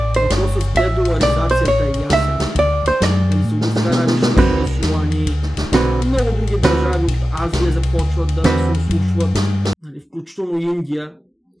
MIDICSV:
0, 0, Header, 1, 4, 480
1, 0, Start_track
1, 0, Tempo, 452830
1, 793, Time_signature, 4, 2, 24, 8
1, 10315, End_track
2, 0, Start_track
2, 0, Title_t, "Hollow-body jazz guitar"
2, 0, Program_c, 0, 26
2, 0, Note_on_c, 0, 74, 94
2, 158, Note_off_c, 0, 74, 0
2, 173, Note_on_c, 0, 72, 91
2, 336, Note_off_c, 0, 72, 0
2, 336, Note_on_c, 0, 73, 84
2, 804, Note_off_c, 0, 73, 0
2, 818, Note_on_c, 0, 76, 100
2, 1252, Note_off_c, 0, 76, 0
2, 1305, Note_on_c, 0, 74, 93
2, 1593, Note_off_c, 0, 74, 0
2, 1599, Note_on_c, 0, 72, 93
2, 1753, Note_off_c, 0, 72, 0
2, 1780, Note_on_c, 0, 73, 88
2, 2212, Note_off_c, 0, 73, 0
2, 2258, Note_on_c, 0, 76, 110
2, 2691, Note_off_c, 0, 76, 0
2, 2745, Note_on_c, 0, 74, 95
2, 3032, Note_off_c, 0, 74, 0
2, 3048, Note_on_c, 0, 72, 96
2, 3215, Note_off_c, 0, 72, 0
2, 3215, Note_on_c, 0, 74, 89
2, 3682, Note_off_c, 0, 74, 0
2, 4638, Note_on_c, 0, 50, 60
2, 4643, Note_on_c, 0, 60, 66
2, 4647, Note_on_c, 0, 66, 59
2, 4650, Note_on_c, 0, 71, 65
2, 4916, Note_off_c, 0, 50, 0
2, 4918, Note_off_c, 0, 60, 0
2, 4920, Note_off_c, 0, 66, 0
2, 4922, Note_off_c, 0, 71, 0
2, 6083, Note_on_c, 0, 50, 59
2, 6086, Note_on_c, 0, 60, 60
2, 6086, Note_on_c, 0, 66, 60
2, 6099, Note_on_c, 0, 71, 62
2, 6359, Note_off_c, 0, 50, 0
2, 6360, Note_off_c, 0, 60, 0
2, 6360, Note_off_c, 0, 66, 0
2, 6366, Note_off_c, 0, 71, 0
2, 7040, Note_on_c, 0, 50, 66
2, 7042, Note_on_c, 0, 60, 54
2, 7046, Note_on_c, 0, 66, 60
2, 7048, Note_on_c, 0, 71, 73
2, 7317, Note_off_c, 0, 50, 0
2, 7318, Note_off_c, 0, 60, 0
2, 7320, Note_off_c, 0, 66, 0
2, 7321, Note_off_c, 0, 71, 0
2, 8953, Note_on_c, 0, 50, 58
2, 8956, Note_on_c, 0, 60, 61
2, 8964, Note_on_c, 0, 66, 60
2, 8968, Note_on_c, 0, 71, 67
2, 9235, Note_off_c, 0, 50, 0
2, 9236, Note_off_c, 0, 60, 0
2, 9240, Note_off_c, 0, 66, 0
2, 9242, Note_off_c, 0, 71, 0
2, 10315, End_track
3, 0, Start_track
3, 0, Title_t, "Tonewheel organ"
3, 0, Program_c, 1, 16
3, 0, Note_on_c, 1, 33, 79
3, 298, Note_off_c, 1, 33, 0
3, 315, Note_on_c, 1, 31, 92
3, 779, Note_off_c, 1, 31, 0
3, 790, Note_on_c, 1, 33, 81
3, 1257, Note_off_c, 1, 33, 0
3, 1266, Note_on_c, 1, 35, 82
3, 1734, Note_off_c, 1, 35, 0
3, 1740, Note_on_c, 1, 33, 85
3, 2037, Note_off_c, 1, 33, 0
3, 2056, Note_on_c, 1, 33, 41
3, 2141, Note_off_c, 1, 33, 0
3, 2220, Note_on_c, 1, 37, 82
3, 2516, Note_off_c, 1, 37, 0
3, 2528, Note_on_c, 1, 37, 39
3, 2615, Note_off_c, 1, 37, 0
3, 2702, Note_on_c, 1, 38, 80
3, 2990, Note_off_c, 1, 38, 0
3, 3002, Note_on_c, 1, 38, 48
3, 3091, Note_off_c, 1, 38, 0
3, 3185, Note_on_c, 1, 42, 93
3, 3647, Note_on_c, 1, 45, 88
3, 3652, Note_off_c, 1, 42, 0
3, 4123, Note_off_c, 1, 45, 0
3, 4126, Note_on_c, 1, 47, 79
3, 4603, Note_off_c, 1, 47, 0
3, 4624, Note_on_c, 1, 42, 75
3, 4780, Note_on_c, 1, 38, 45
3, 4781, Note_off_c, 1, 42, 0
3, 4939, Note_on_c, 1, 36, 58
3, 4944, Note_off_c, 1, 38, 0
3, 5092, Note_off_c, 1, 36, 0
3, 5099, Note_on_c, 1, 40, 76
3, 5569, Note_off_c, 1, 40, 0
3, 5574, Note_on_c, 1, 38, 78
3, 5873, Note_off_c, 1, 38, 0
3, 5897, Note_on_c, 1, 38, 37
3, 5981, Note_off_c, 1, 38, 0
3, 6061, Note_on_c, 1, 35, 80
3, 6530, Note_off_c, 1, 35, 0
3, 6541, Note_on_c, 1, 33, 80
3, 7011, Note_off_c, 1, 33, 0
3, 7019, Note_on_c, 1, 38, 76
3, 7490, Note_off_c, 1, 38, 0
3, 7502, Note_on_c, 1, 35, 89
3, 7797, Note_off_c, 1, 35, 0
3, 7822, Note_on_c, 1, 35, 39
3, 7905, Note_off_c, 1, 35, 0
3, 7975, Note_on_c, 1, 36, 86
3, 8448, Note_off_c, 1, 36, 0
3, 8461, Note_on_c, 1, 38, 86
3, 8931, Note_off_c, 1, 38, 0
3, 8937, Note_on_c, 1, 40, 87
3, 9409, Note_off_c, 1, 40, 0
3, 9427, Note_on_c, 1, 42, 81
3, 9895, Note_off_c, 1, 42, 0
3, 9907, Note_on_c, 1, 43, 78
3, 10315, Note_off_c, 1, 43, 0
3, 10315, End_track
4, 0, Start_track
4, 0, Title_t, "Drums"
4, 151, Note_on_c, 9, 51, 56
4, 257, Note_off_c, 9, 51, 0
4, 318, Note_on_c, 9, 36, 18
4, 319, Note_on_c, 9, 38, 67
4, 321, Note_on_c, 9, 44, 67
4, 321, Note_on_c, 9, 51, 74
4, 424, Note_off_c, 9, 36, 0
4, 425, Note_off_c, 9, 38, 0
4, 427, Note_off_c, 9, 44, 0
4, 427, Note_off_c, 9, 51, 0
4, 642, Note_on_c, 9, 51, 55
4, 748, Note_off_c, 9, 51, 0
4, 794, Note_on_c, 9, 36, 25
4, 800, Note_on_c, 9, 51, 64
4, 900, Note_off_c, 9, 36, 0
4, 906, Note_off_c, 9, 51, 0
4, 1114, Note_on_c, 9, 51, 51
4, 1220, Note_off_c, 9, 51, 0
4, 1271, Note_on_c, 9, 36, 22
4, 1276, Note_on_c, 9, 38, 77
4, 1279, Note_on_c, 9, 44, 66
4, 1279, Note_on_c, 9, 51, 72
4, 1377, Note_off_c, 9, 36, 0
4, 1382, Note_off_c, 9, 38, 0
4, 1385, Note_off_c, 9, 44, 0
4, 1385, Note_off_c, 9, 51, 0
4, 1583, Note_on_c, 9, 51, 50
4, 1689, Note_off_c, 9, 51, 0
4, 1747, Note_on_c, 9, 36, 24
4, 1751, Note_on_c, 9, 51, 62
4, 1853, Note_off_c, 9, 36, 0
4, 1857, Note_off_c, 9, 51, 0
4, 2055, Note_on_c, 9, 51, 55
4, 2161, Note_off_c, 9, 51, 0
4, 2223, Note_on_c, 9, 38, 73
4, 2225, Note_on_c, 9, 44, 53
4, 2225, Note_on_c, 9, 51, 76
4, 2226, Note_on_c, 9, 36, 18
4, 2329, Note_off_c, 9, 38, 0
4, 2331, Note_off_c, 9, 44, 0
4, 2331, Note_off_c, 9, 51, 0
4, 2332, Note_off_c, 9, 36, 0
4, 2542, Note_on_c, 9, 38, 64
4, 2544, Note_on_c, 9, 51, 57
4, 2648, Note_off_c, 9, 38, 0
4, 2650, Note_off_c, 9, 51, 0
4, 2706, Note_on_c, 9, 36, 22
4, 2710, Note_on_c, 9, 51, 65
4, 2812, Note_off_c, 9, 36, 0
4, 2816, Note_off_c, 9, 51, 0
4, 3029, Note_on_c, 9, 51, 55
4, 3135, Note_off_c, 9, 51, 0
4, 3188, Note_on_c, 9, 36, 19
4, 3196, Note_on_c, 9, 38, 75
4, 3198, Note_on_c, 9, 44, 64
4, 3198, Note_on_c, 9, 51, 74
4, 3294, Note_off_c, 9, 36, 0
4, 3302, Note_off_c, 9, 38, 0
4, 3304, Note_off_c, 9, 44, 0
4, 3304, Note_off_c, 9, 51, 0
4, 3513, Note_on_c, 9, 51, 51
4, 3619, Note_off_c, 9, 51, 0
4, 3828, Note_on_c, 9, 38, 60
4, 3934, Note_off_c, 9, 38, 0
4, 3984, Note_on_c, 9, 38, 85
4, 4090, Note_off_c, 9, 38, 0
4, 4149, Note_on_c, 9, 38, 77
4, 4151, Note_on_c, 9, 44, 58
4, 4255, Note_off_c, 9, 38, 0
4, 4257, Note_off_c, 9, 44, 0
4, 4316, Note_on_c, 9, 38, 75
4, 4422, Note_off_c, 9, 38, 0
4, 4478, Note_on_c, 9, 38, 113
4, 4584, Note_off_c, 9, 38, 0
4, 4629, Note_on_c, 9, 36, 70
4, 4635, Note_on_c, 9, 49, 72
4, 4735, Note_off_c, 9, 36, 0
4, 4741, Note_off_c, 9, 49, 0
4, 4949, Note_on_c, 9, 51, 40
4, 5055, Note_off_c, 9, 51, 0
4, 5106, Note_on_c, 9, 36, 21
4, 5112, Note_on_c, 9, 38, 60
4, 5114, Note_on_c, 9, 44, 52
4, 5114, Note_on_c, 9, 51, 67
4, 5212, Note_off_c, 9, 36, 0
4, 5218, Note_off_c, 9, 38, 0
4, 5220, Note_off_c, 9, 44, 0
4, 5220, Note_off_c, 9, 51, 0
4, 5424, Note_on_c, 9, 51, 43
4, 5530, Note_off_c, 9, 51, 0
4, 5582, Note_on_c, 9, 36, 20
4, 5584, Note_on_c, 9, 51, 60
4, 5688, Note_off_c, 9, 36, 0
4, 5690, Note_off_c, 9, 51, 0
4, 5750, Note_on_c, 9, 38, 26
4, 5856, Note_off_c, 9, 38, 0
4, 5903, Note_on_c, 9, 51, 50
4, 5910, Note_on_c, 9, 38, 48
4, 6009, Note_off_c, 9, 51, 0
4, 6016, Note_off_c, 9, 38, 0
4, 6063, Note_on_c, 9, 36, 19
4, 6068, Note_on_c, 9, 38, 71
4, 6070, Note_on_c, 9, 44, 57
4, 6070, Note_on_c, 9, 51, 75
4, 6169, Note_off_c, 9, 36, 0
4, 6174, Note_off_c, 9, 38, 0
4, 6176, Note_off_c, 9, 44, 0
4, 6176, Note_off_c, 9, 51, 0
4, 6378, Note_on_c, 9, 51, 53
4, 6484, Note_off_c, 9, 51, 0
4, 6545, Note_on_c, 9, 36, 26
4, 6553, Note_on_c, 9, 51, 66
4, 6651, Note_off_c, 9, 36, 0
4, 6659, Note_off_c, 9, 51, 0
4, 6861, Note_on_c, 9, 51, 46
4, 6967, Note_off_c, 9, 51, 0
4, 7025, Note_on_c, 9, 36, 23
4, 7028, Note_on_c, 9, 38, 65
4, 7030, Note_on_c, 9, 44, 65
4, 7030, Note_on_c, 9, 51, 76
4, 7131, Note_off_c, 9, 36, 0
4, 7134, Note_off_c, 9, 38, 0
4, 7136, Note_off_c, 9, 44, 0
4, 7136, Note_off_c, 9, 51, 0
4, 7343, Note_on_c, 9, 51, 49
4, 7449, Note_off_c, 9, 51, 0
4, 7506, Note_on_c, 9, 36, 18
4, 7508, Note_on_c, 9, 51, 58
4, 7612, Note_off_c, 9, 36, 0
4, 7614, Note_off_c, 9, 51, 0
4, 7813, Note_on_c, 9, 51, 44
4, 7919, Note_off_c, 9, 51, 0
4, 7983, Note_on_c, 9, 38, 65
4, 7985, Note_on_c, 9, 36, 21
4, 7985, Note_on_c, 9, 44, 55
4, 7985, Note_on_c, 9, 51, 60
4, 8089, Note_off_c, 9, 38, 0
4, 8091, Note_off_c, 9, 36, 0
4, 8091, Note_off_c, 9, 44, 0
4, 8091, Note_off_c, 9, 51, 0
4, 8302, Note_on_c, 9, 51, 57
4, 8408, Note_off_c, 9, 51, 0
4, 8465, Note_on_c, 9, 36, 28
4, 8468, Note_on_c, 9, 51, 56
4, 8571, Note_off_c, 9, 36, 0
4, 8574, Note_off_c, 9, 51, 0
4, 8784, Note_on_c, 9, 51, 46
4, 8890, Note_off_c, 9, 51, 0
4, 8945, Note_on_c, 9, 38, 59
4, 8947, Note_on_c, 9, 36, 23
4, 8947, Note_on_c, 9, 44, 47
4, 8947, Note_on_c, 9, 51, 70
4, 9051, Note_off_c, 9, 38, 0
4, 9053, Note_off_c, 9, 36, 0
4, 9053, Note_off_c, 9, 44, 0
4, 9053, Note_off_c, 9, 51, 0
4, 9269, Note_on_c, 9, 51, 45
4, 9375, Note_off_c, 9, 51, 0
4, 9430, Note_on_c, 9, 36, 22
4, 9441, Note_on_c, 9, 51, 60
4, 9536, Note_off_c, 9, 36, 0
4, 9547, Note_off_c, 9, 51, 0
4, 9754, Note_on_c, 9, 51, 51
4, 9860, Note_off_c, 9, 51, 0
4, 9910, Note_on_c, 9, 36, 20
4, 9912, Note_on_c, 9, 38, 66
4, 9915, Note_on_c, 9, 44, 49
4, 9915, Note_on_c, 9, 51, 66
4, 10016, Note_off_c, 9, 36, 0
4, 10018, Note_off_c, 9, 38, 0
4, 10021, Note_off_c, 9, 44, 0
4, 10021, Note_off_c, 9, 51, 0
4, 10230, Note_on_c, 9, 38, 64
4, 10232, Note_on_c, 9, 51, 47
4, 10315, Note_off_c, 9, 38, 0
4, 10315, Note_off_c, 9, 51, 0
4, 10315, End_track
0, 0, End_of_file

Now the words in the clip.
въпросът с дедоларизацията е ясен. Нали, Саудитска Арабия ще търгува с юани, много други държави от Азия започват да се ослушват, нали, включително Индия.